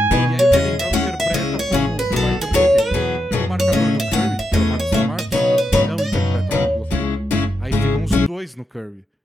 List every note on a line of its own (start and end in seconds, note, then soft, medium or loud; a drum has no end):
0.00 0.10 G#2 medium
0.00 0.37 G#5 loud
0.11 0.50 B2 loud
0.11 0.23 E3 medium
0.11 0.23 B3 medium
0.11 0.24 D#4 medium
0.11 0.24 G#4 loud
0.39 0.53 C#5 medium
0.51 0.90 E2 medium
0.51 0.74 C#3 medium
0.51 0.74 G#3 medium
0.51 0.74 C#4 medium
0.51 0.74 E4 medium
0.51 0.74 G#4 medium
0.51 0.77 D#5 medium
0.79 0.92 E5 medium
0.91 1.30 D#2 medium
0.91 1.04 C#3 medium
0.91 1.04 G#3 medium
0.91 1.04 C#4 medium
0.91 1.04 E4 medium
0.91 1.05 G#4 medium
0.91 1.17 F#5 medium
1.20 1.32 E5 medium
1.31 1.70 C#2 medium
1.31 1.54 C#3 medium
1.31 1.55 G#3 medium
1.31 1.55 C#4 medium
1.31 1.55 E4 medium
1.31 1.55 G#4 medium
1.31 1.57 D#5 loud
1.59 1.73 C#5 medium
1.71 2.10 A1 medium
1.71 1.84 C#3 medium
1.71 1.84 G#3 medium
1.71 1.84 C#4 medium
1.71 1.84 E4 medium
1.71 1.84 G#4 medium
1.71 1.99 G#4 medium
1.99 2.12 B4 medium
2.10 2.35 B1 medium
2.10 2.34 B2 medium
2.10 2.34 E3 medium
2.10 2.34 F#3 medium
2.10 2.34 B3 medium
2.10 2.34 F#4 medium
2.10 2.34 G#4 medium
2.16 2.40 A4 medium
2.41 2.54 G#4 medium
2.51 2.75 D#2 medium
2.51 2.64 B2 medium
2.51 2.64 E3 medium
2.51 2.64 F#3 medium
2.51 2.65 B3 loud
2.51 2.65 F#4 medium
2.51 2.65 G#4 loud
2.55 2.77 C#5 medium
2.77 3.38 B4 medium
2.77 muted upright bass stroke soft
2.91 3.30 E2 medium
2.91 3.15 B2 medium
2.91 3.15 E3 medium
2.91 3.15 F#3 medium
2.91 3.15 B3 medium
2.91 3.15 F#4 medium
2.95 3.15 G#4 medium
3.31 3.70 F#2 medium
3.31 3.43 B2 medium
3.31 3.44 E3 medium
3.31 3.44 F#3 medium
3.31 3.44 B3 medium
3.31 3.44 F#4 medium
3.31 3.44 G#4 medium
3.38 3.60 A4 medium
3.60 3.72 C#5 medium
3.71 4.10 A2 medium
3.71 3.94 C#3 medium
3.71 3.94 E3 medium
3.71 3.94 A3 medium
3.71 3.94 C#4 medium
3.71 3.95 G#4 medium
3.71 3.99 D#5 medium
4.00 4.13 E5 medium
4.11 4.36 G#2 medium
4.11 4.23 C#3 medium
4.11 4.23 E3 medium
4.11 4.24 A3 medium
4.11 4.24 C#4 medium
4.11 4.24 G#4 medium
4.11 4.36 F#5 medium
4.39 4.52 E5 medium
4.39 muted upright bass stroke soft
4.52 4.91 E2 medium
4.52 4.74 C#3 medium
4.52 4.74 E3 medium
4.52 4.74 A3 medium
4.52 4.75 C#4 medium
4.52 4.75 G#4 medium
4.52 4.77 D#5 medium
4.79 4.92 C#5 medium
4.92 5.31 A2 medium
4.92 5.04 C#3 medium
4.92 5.04 E3 medium
4.92 5.04 A3 medium
4.92 5.04 C#4 medium
4.92 5.04 G#4 medium
4.92 5.01 E5 medium
5.19 5.24 D#5 medium
5.31 5.70 B2 medium
5.31 5.54 B2 medium
5.31 5.54 C#3 medium
5.31 5.54 F#3 medium
5.31 5.54 B3 medium
5.31 5.55 D#4 medium
5.31 5.55 B4 medium
5.31 5.58 C#5 medium
5.58 5.72 B4 medium
5.72 6.11 G#2 medium
5.72 5.84 B2 medium
5.72 5.84 C#3 medium
5.72 5.84 F#3 medium
5.72 5.84 B3 medium
5.72 5.84 D#4 medium
5.72 5.84 B4 medium
5.72 5.80 C#5 medium
5.98 6.53 D#5 medium
6.12 6.51 F#2 medium
6.12 6.34 B2 medium
6.12 6.34 C#3 medium
6.12 6.34 F#3 medium
6.12 6.34 B3 medium
6.12 6.34 D#4 medium
6.12 6.34 B4 medium
6.51 6.90 D#2 medium
6.51 6.63 B2 medium
6.51 6.63 C#3 medium
6.51 6.63 F#3 medium
6.51 6.63 B3 medium
6.51 6.63 D#4 medium
6.51 6.63 B4 medium
6.51 6.74 C#5 medium
6.91 7.30 C#2 medium
6.91 7.13 C#3 medium
6.91 7.13 G#3 medium
6.91 7.13 C#4 medium
6.91 7.14 E4 medium
6.91 7.14 G#4 medium
7.31 7.70 F#1 medium
7.31 7.43 C#3 medium
7.31 7.43 G#3 medium
7.31 7.43 C#4 medium
7.31 7.43 E4 medium
7.31 7.43 G#4 loud
7.71 8.10 G#1 medium
7.71 7.93 C#3 medium
7.71 7.94 G#3 medium
7.71 7.94 C#4 medium
7.71 7.94 E4 medium
7.71 7.94 G#4 medium
8.10 8.26 B1 medium
8.10 8.23 C#3 medium
8.10 8.23 G#3 medium
8.10 8.23 C#4 medium
8.10 8.24 E4 medium
8.10 8.24 G#4 medium